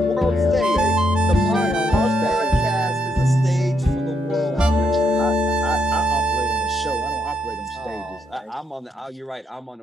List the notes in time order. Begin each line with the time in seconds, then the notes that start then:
Already playing: D2 D4 F4
0.02 A3
0.21 E2 D3 D4
0.55 muted upright bass stroke
0.61 C6
0.76 F2 A2 A5
0.99 C6
1.12 A3 A5
1.33 G2 D3 F4 A5
1.54 G5
1.70 A3 G5, muted upright bass stroke
1.90 A2 G3 C#4 G4 A5
2.29 G3, muted upright bass stroke
2.52 A#2 E3
3.15 E2 C3
3.58 G3
3.82 C#3 E3 G4
4.30 G3
4.57 D2 D5 F5 A5
4.62 D3
4.67 A3
4.72 D4
4.77 F4